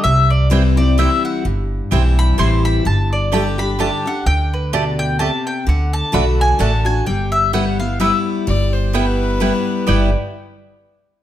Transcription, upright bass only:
X:1
M:3/4
L:1/8
Q:"Swing" 1/4=128
K:G
V:1 name="Upright bass" clef=bass
C,,6 | G,,,2 B,,,2 A,,,2 | G,,,6 | D,,6 |
D,,2 B,,,2 A,,,2 | G,,,6 | G,,,6 | G,,, z4 z |]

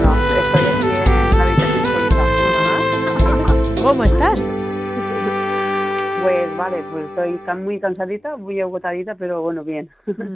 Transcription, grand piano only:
X:1
M:4/4
L:1/8
Q:"Swing 16ths" 1/4=101
K:G
V:1 name="Grand piano"
[B,GA] [B,GA] [B,GA] [B,GA] [B,GA] [B,GA] [B,GB] [B,GA] | [CEA] [CEG] [CEA] [CEA] [CEA] [CEA] [CEF] [CEA] | [B,GA]8- | [B,GA]8 |]
V:2 name="Grand piano" clef=bass
[G,,D,]8 | [A,,E,]8 | G,,8- | G,,8 |]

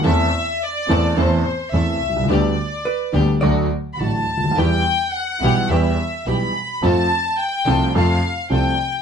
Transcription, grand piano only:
X:1
M:4/4
L:1/16
Q:1/4=106
K:Em
V:1 name="Grand piano" clef=bass
[E,,E,A,CA]2 z4 [E,,E,A,CA]2 [E,,E,A,CA]2 z2 [E,,E,A,CA]2 z/2 B,,,/2 C,,/2 ^C,,/2 | [D,,D,G,B,G]2 z4 [D,,D,G,B,G]2 [D,,D,F,A,F]2 z2 [A,,,A,,D,F,A,F]2 z/2 ^C,,/2 D,,/2 _E,,/2 | [E,,E,G,B,G]2 z4 [B,,,B,,E,G,B,G]2 [E,,E,G,B,G]2 z2 [B,,,B,,E,G,B,G]2 z2 | [=F,,=F,A,CA]2 z4 [C,,C,F,A,CA]2 [F,,F,A,CA]2 z2 [C,,C,F,A,CA]2 z2 |]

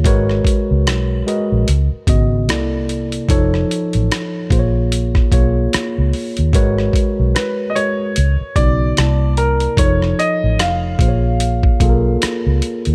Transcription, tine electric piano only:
X:1
M:4/4
L:1/8
Q:"Swing 16ths" 1/4=74
K:A#phr
V:1 name="Tine electric piano"
[G,FABc]3 [G,FABd] z [C,B,Fd] [=C,_B,=E=A=d]2 | [=F,_E=A_d]3 [^A,^EG^Bc]2 [A,EGc]3 | [G,FABc]3 [G,FABc] z [C,B,DF] [=C,_B,=E=d=a]2 | [=F,_E=A^A_d]3 [A,^EG^Bc]2 [A,EG=A^A]3 |]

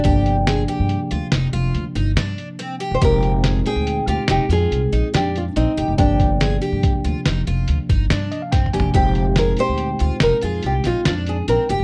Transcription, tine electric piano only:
X:1
M:7/4
L:1/16
Q:1/4=142
K:Fdor
V:1 name="Tine electric piano"
z24 z4 | z24 z4 | z16 z6 e f g2 a2 | z24 z4 |]
V:2 name="Tine electric piano"
[C,F,B,D]24- [C,F,B,D]4 | [B,,A,CE]24- [B,,A,CE]4 | [C,F,B,D]24- [C,F,B,D]2 [C,F,B,D]2 | [B,,A,CE]24- [B,,A,CE]4 |]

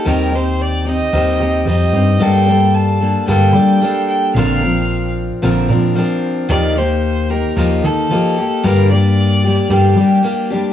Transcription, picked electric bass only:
X:1
M:4/4
L:1/8
Q:1/4=112
K:Gm
V:1 name="Picked electric bass" clef=bass
E,,4 E,, E,, F,, G,, | G,,4 G,, G, z2 | B,,,4 B,,, B,, z2 | E,,4 E,, E, z2 |
G,,4 G,, G, z2 |]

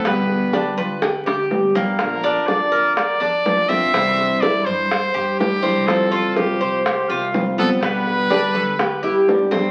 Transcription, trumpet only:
X:1
M:4/4
L:1/8
Q:1/4=124
K:Gmix
V:1 name="Trumpet"
B3 z4 z | _B2 d2 d3 e- | e2 d c3 G2 | A2 G2 G2 z A |
B6 z2 |]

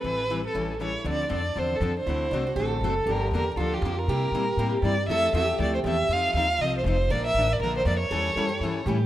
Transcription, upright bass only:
X:1
M:4/4
L:1/8
Q:"Swing" 1/4=238
K:Am
V:1 name="Upright bass" clef=bass
A,,,4 A,,,4 | [K:Dm] D,,2 F,,2 E,,2 F,,2 | D,,2 C,,2 A,,,2 ^F,,,2 | G,,,2 E,,2 D,,2 F,,2 |
C,2 B,,2 A,,2 G,,2 | F,,2 E,,2 D,,2 E,,2 | F,,2 _E,,2 C,,2 F,,,2 | B,,,2 A,,,2 B,,,2 F,,2 |
E,,2 ^F,,2 G,,2 A,,2 |]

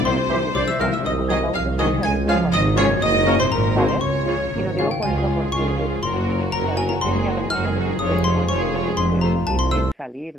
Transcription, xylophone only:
X:1
M:2/4
L:1/16
Q:1/4=122
K:Cmix
V:1 name="Xylophone"
c'4 d' e' f' e' | [K:Db] e'2 e'2 f'2 e'2 | a'2 f'2 e'2 d'2 | e'3 c' b3 c' |
d'6 f =g | a4 d'4 | c'4 b2 a b | c'4 f'4 |
e'2 c'2 d'2 z2 | [K:F] c'2 b2 a c' e'2 |]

